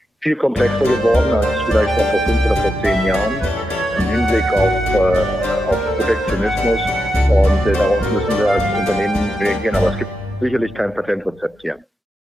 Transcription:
0.56 G1 D3 G3 A#3 D4 A4 D5
0.85 D3 G3 A#3 D4 A4 C5
1.13 D2 D3 G3 A#3 D4 A4 A#4
1.30 A4
1.42 D3 G3 A#3 D4 A4 C5
1.70 D2 D3 G3 D4 G4 A4 D5
1.87 G5
1.99 D3 G3 D4 G4 A4
2.26 C2 D3 G3 D4 G4 A4
2.55 A#1 D3 G3 D4 G4 A4
2.84 A1 E3 G3 C#4 E4 A4 E5
3.13 E3 G3 C#4 E4 A4 C#5
3.40 E2 E3 G3 C#4 B4
3.44 E4 A4
3.56 A4
3.68 E3 G3 C#4 E4 A4 C#5
3.96 D2 D5
4.00 D3 F#3 A3 D4 F#4
4.13 F#5
4.28 D3 F#3 A3 D4 F#4
4.56 A1 D3 F#3 A3 D4 F#4
4.86 D3 F#3 A3 D4 F#4
5.12 G1 D3 G3 A#3 D4 G4 D5
5.41 D3 G3 A#3 D4 C5
5.45 G4
5.71 D2 D3 G3 A#3 D4 G4 A#4
5.85 A4
5.98 D3 G3 A#3 D4 C5
6.02 G4
6.27 A1 E3 G3 C#4 E4 A4 C#5
6.45 F#5
6.57 E3 G3 C#4 E4 A4
6.85 B1 E3 G3 C#4 E4 A4
7.14 C#2 E3 G3 C#4 E4 A4
7.43 D2 D3 A3 C4 F#4 A4 D5
7.72 D3 A3 C4 F#4 A4 C5
8.00 A1 D3 A3 C4 F#4 A4 A#4
8.16 A4
8.28 D3 A3 C4 F#4 A4 D5
8.46 F5
8.57 G1 D3 F3 A#3 D4 G4
8.74 G5
8.86 D3 F3 A#3 D4 G4
9.15 D2 D3 F3 A#3 D4 G4
9.45 D3 F3 A#3 D4 G4
9.73 G1 G2 D3 F3 A#3 D4 G4 D5

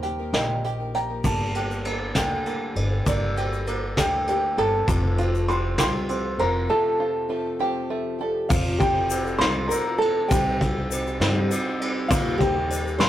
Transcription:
Already playing: D#2 D#3 G3 A#3 C4 D#4 G4 A#4 C5
0.03 G4, closed hi-hat
0.18 A#3 D#4 G4 A#4
0.33 A#1 C3 D3 D#3 A#3 G4 A#4 D#5 G5, snare, closed hi-hat
0.64 D#3 A#3 D#4 G4 A#4, closed hi-hat
0.78 A#3 D#4 G4 A#4
0.94 F3 G5 A#5, closed hi-hat
1.08 A#3 D#4 G4 A#4
1.23 G1 G2 G3 A#3 D4 G4 A4 A5, kick, crash, shaker
1.55 G4, ride, shaker
1.71 shaker
1.85 A#3 D4 G4 A4, ride, shaker
2.15 D2 G2 G3 A#3 D4 G4 A4 G5, kick, snare, ride, shaker
2.46 A#3, ride, shaker
2.76 G1 A#3 D4 G4 A4, ride
3.05 G1 G2 G3 A#3 D4 G4 A4 D5, kick, ride, shaker
3.37 G4, ride, shaker
3.53 shaker
3.66 A#3 D4 G4 A4, ride, shaker
3.97 D2 G2 G3 A#3 D4 G4 A4 G5, kick, snare, ride, shaker
4.27 A#3 G4 G5, ride, shaker
4.57 G1 A#3 D4 G4 A4 A5, ride
4.87 F1 F2 F3 A3 C4 F4 G4 A4 C5, kick, ride, shaker
5.17 F3 A3 F4 G4 C5, ride, shaker
5.35 shaker
5.48 F3 G3 A3 C4 F4 G4 A4 C5 C6, ride, shaker
5.78 C2 F3 A3 C4 F4 G4 A4 C5 D5 C6, kick, snare, ride, shaker
6.09 F3 A3 C4 G4 C5, ride, shaker
6.37 F1 F3 A3 G4 A4 A#4 C5 A#5, ride
6.42 F4
6.68 F1 F2 F3 A3 C4 F4 G4 A4 C5 A5
6.99 F3 A3 F4 G4 C5
7.28 F3 A3 C4 F4 G4 A4 C5
7.59 F3 A3 C4 F4 G4 A4 C5
7.89 F3 A3 G4 C5
8.19 F3 A3 F4 G4 A4 D5
8.49 F1 F2 F3 A3 C4 F4 A4 C5 F5, kick, crash, shaker
8.79 F3 A3 C4 F4 G4 A4 D5 G5, kick, ride, shaker
8.83 C5
8.94 F4 A4 C5
9.09 F3 A3 C4 A4 C5, ride, shaker
9.24 F4 A4 C5, shaker
9.38 C2 F3 A3 C4 F4 C5 C6, snare, ride
9.68 F3 A3 C4 F4 A4 A#4 C5 D5 A#5, ride, shaker
9.85 F4 A4 C5
9.98 F3 A3 C4 A4 C5 A5, ride
10.15 F4 A4 C5
10.28 C2 C3 G3 C4 D#4 G4 C5 D#5 G5, kick, ride, shaker
10.33 G4 C5
10.59 G3 C4 D#4 G4 C5 F5, kick, ride, shaker
10.64 C5
10.77 D#4 G4 C5
10.89 G3 C4 D#4 C5 D#5, ride, shaker
11.05 D#4 G4 C5, shaker
11.19 G2 C3 G3 C4 D#4 G4 C5 D#5, snare, ride
11.49 G3 C4 D#4 G4 C5 D#5, ride, shaker
11.54 C5
11.66 D#4 G4 C5
11.79 G3 C4 D#4 C5 D5, ride
11.96 D#4 G4 C5
12.08 D#2 D#3 G3 A#3 D#4 F4 A#4 D#5 F5, kick, ride, shaker
12.13 G4 A#4
12.38 G3 A#3 D#4 G4 A#4 D#5 G5, kick, ride, shaker
12.42 A#3 G4 A#4
12.55 A#3 G4 A#4
12.69 G3 A#3 D#4 A#4 D#5, ride, shaker
12.85 A#3 G4 A#4, shaker
12.98 A#1 D#3 G3 A#3 D#4 G4 A#4 C5 C6, snare, ride

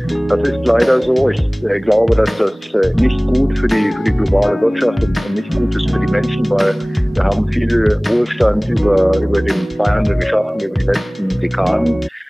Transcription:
0.04 E3 B3
0.09 C#2 D#4 G#4, closed hi-hat
0.15 G#4
0.29 closed hi-hat
0.45 C#5, closed hi-hat
0.66 closed hi-hat
0.80 finger snap, snare, closed hi-hat, tambourine
1.02 muted upright bass stroke, closed hi-hat
1.16 G#1, closed hi-hat
1.37 kick, closed hi-hat
1.53 closed hi-hat
1.91 B4, closed hi-hat
2.08 A1, kick
2.12 closed hi-hat
2.26 finger snap, snare, closed hi-hat, tambourine
2.47 closed hi-hat
2.62 closed hi-hat
2.83 E1, closed hi-hat
2.94 E3 A3, kick
2.98 F#1 C#4, closed hi-hat
3.05 F#4
3.19 closed hi-hat
3.35 closed hi-hat
3.56 closed hi-hat
3.69 A4, finger snap, snare, closed hi-hat, tambourine
3.91 G#4, muted upright bass stroke, closed hi-hat
4.06 E1 F#4, kick, closed hi-hat
4.26 E4, kick, closed hi-hat
4.42 D#4, closed hi-hat
4.64 C#4
4.81 closed hi-hat
4.97 E1, kick
5.01 closed hi-hat
5.15 finger snap, snare, closed hi-hat, tambourine
5.36 closed hi-hat
5.49 A1 E3 A3 C#4, closed hi-hat
5.55 F#4
5.72 closed hi-hat
5.82 D3 A3
5.88 B1 D#3 B3, closed hi-hat
5.93 F#4
6.08 closed hi-hat
6.24 closed hi-hat
6.45 closed hi-hat
6.59 finger snap, snare, closed hi-hat, tambourine
6.80 muted upright bass stroke, closed hi-hat
6.95 F#1, kick, closed hi-hat
7.15 kick, closed hi-hat
7.32 closed hi-hat
7.52 closed hi-hat
7.70 closed hi-hat
7.86 G#1, kick
7.90 closed hi-hat
8.04 finger snap, snare, closed hi-hat, tambourine
8.26 closed hi-hat
8.41 kick, closed hi-hat
8.62 B1, closed hi-hat
8.71 E3 B3
8.76 C#2 D#4 B4, kick, closed hi-hat
8.83 F#4
8.97 closed hi-hat
9.13 closed hi-hat
9.35 closed hi-hat
9.48 finger snap, snare, closed hi-hat, tambourine
9.70 muted upright bass stroke, closed hi-hat
9.85 B1 D#5, kick, closed hi-hat
10.05 kick, closed hi-hat
10.21 C#5, closed hi-hat
10.59 B4, closed hi-hat
10.76 B1, kick
10.80 closed hi-hat
10.94 finger snap, snare, closed hi-hat, tambourine
11.15 closed hi-hat
11.30 B1, closed hi-hat
11.51 closed hi-hat
11.62 E3 B3
11.66 C#2 D#4 C#5, closed hi-hat
11.73 F#4
11.86 closed hi-hat
12.02 C#5, closed hi-hat

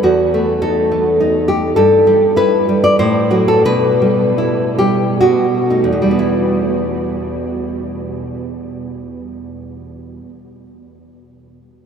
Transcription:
0.03 E2 F#4
0.34 A3
0.62 D#4 A4
0.92 A3
1.20 D#4
1.48 A3 G4
1.76 G2 A4
2.07 G3
2.36 E4 B4
2.69 G3
2.84 D5
2.99 A2 C5
3.31 F#3 F#4
3.48 A4
3.65 B2 B4
4.02 G3
4.38 E4
4.78 G3 G4
5.21 B2 F#4
5.70 A3 D#4
5.84 E2
5.93 B2
6.02 G3
6.11 B3
6.19 E4

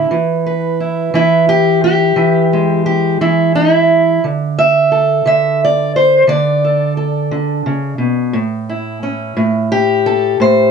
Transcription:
Already playing: D3 E4
0.11 E3
0.46 B4
0.80 E4
1.14 E3 E4
1.49 G4
1.84 G4
2.16 E3
2.53 G#3
2.86 G4
3.21 E3 E4
3.55 D#4
3.72 E4
4.24 D3
4.59 E5
4.92 A4
5.26 D3 E5
5.64 D5
5.96 C5
6.27 D3 D5
6.64 A4
6.97 A4
7.31 D3
7.66 C#3
7.98 B2
8.33 A2
8.69 E4
9.03 C#4
9.37 A2
9.72 G4
10.06 A4
10.40 A2 C5

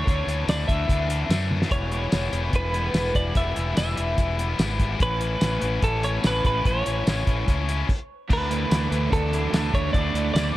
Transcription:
Already playing: C#5
0.06 D2 D3 E3 A3 D4, kick, closed hi-hat
0.27 D2 E3 A3 D4, closed hi-hat
0.48 D2 D3 E3 A3 D4 D5, snare, closed hi-hat, tambourine
0.68 D2 E3 A3 D4 E5, kick, closed hi-hat
0.89 D2, kick, closed hi-hat
1.08 E3 A3 D4, closed hi-hat
1.29 F#2 D3 E3 A3 D4, snare, closed hi-hat, tambourine
1.51 high tom
1.62 snare
1.70 E1 E3 G3 B3 E4 C#5, kick, closed hi-hat
1.90 G3 B3 E4, closed hi-hat
2.11 E1 E3 G3 B3 E4, snare, closed hi-hat, tambourine
2.32 E1 G3 B3 E4, closed hi-hat
2.53 E1 B4, kick, closed hi-hat
2.72 G3 B3 E4, closed hi-hat
2.93 E1 E3 G3 B3 E4, snare, closed hi-hat, tambourine
3.15 E1 D5, kick, closed hi-hat
3.34 E1 E3 G3 B3 E4 E5, kick, closed hi-hat
3.55 E1 G3 B3 E4, closed hi-hat
3.75 E1 E3 G3 B3 E4 E5, snare, closed hi-hat, tambourine
3.95 E1 G3 B3 E4, closed hi-hat
4.18 E1, kick, closed hi-hat
4.37 G3 B3 E4, closed hi-hat
4.58 G#1 E3 G3 B3 E4, snare, closed hi-hat, tambourine
4.80 kick, closed hi-hat
4.99 A1 A2 E3 A3 C#4 E4 B4, kick, closed hi-hat
5.20 A3 C#4 E4, closed hi-hat
5.40 A1 A2 E3 A3 C#4 E4, snare, closed hi-hat, tambourine
5.61 A1 A3 C#4 E4, closed hi-hat
5.82 A1 A4, kick, closed hi-hat
6.02 A3 C#4 E4 C#5, closed hi-hat
6.24 A1 E3 A3 C#4 E4 B4, snare, closed hi-hat, tambourine
6.45 A1 B4, kick, closed hi-hat
6.64 A1 A2 E3 A3 C#4 E4 C#5, kick, closed hi-hat
6.85 A1 A3 C#4 E4, closed hi-hat
7.06 A1 A2 E3 A3 C#4 E4, snare, closed hi-hat, tambourine
7.26 A1 A3 C#4 E4, kick, closed hi-hat
7.48 C#2, kick, closed hi-hat
7.68 A3 C#4 E4, closed hi-hat
7.89 kick, crash
8.29 D2 D3 A3 D4 E4 B4, kick, crash
8.49 A3 D4 E4, closed hi-hat
8.70 D2 D3 E3 A3 D4 E4, snare, closed hi-hat, tambourine
8.91 D2 A3 D4 E4, closed hi-hat
9.11 D2 D4 A4, kick, closed hi-hat
9.32 E3 A3 D4 E4, closed hi-hat
9.52 D2 D3 A3 D4 E4, snare, closed hi-hat, tambourine
9.73 D2 A3 C#5, kick, closed hi-hat
9.93 D2 D3 A3 D4 E4 D5, kick, closed hi-hat
10.14 D2 A3 D4 E4, closed hi-hat
10.34 D2 D3 E3 A3 D4 E4 D5, snare, closed hi-hat, tambourine

